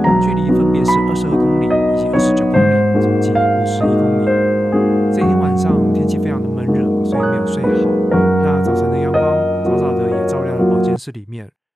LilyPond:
<<
  \new Staff \with { instrumentName = "Grand piano" } { \time 3/4 \key fis \major \tempo 4 = 66 << { r2. | r2. | r2 <gis'' ais'' dis''' fis'''>4 | r2. | } \\ { ais''4 b''4 dis''8 cis''8 | bis'4 eis''8 dis''8 bis'8 gis'8 | fis'2 <ais' cis''>8 <gis' b'>8 | <fis' ais'>4 <ais' dis''>4 <ais' cis''>4 | } >> }
  \new Staff \with { instrumentName = "Grand piano" } { \time 3/4 \key fis \major b,,8 <fis b dis' fis'>4 <fis b dis' fis'>4 <fis b dis' fis'>8 | gis,8 <gis ais dis' fis'>4 <gis ais dis' fis'>4 <gis ais dis' fis'>8 | fis,8 <gis ais dis' fis'>4 <gis ais dis' fis'>4 <gis ais dis' fis'>8 | fis,8 <fis ais eis' fis'>4 <fis ais eis' fis'>4 <fis ais eis' fis'>8 | }
>>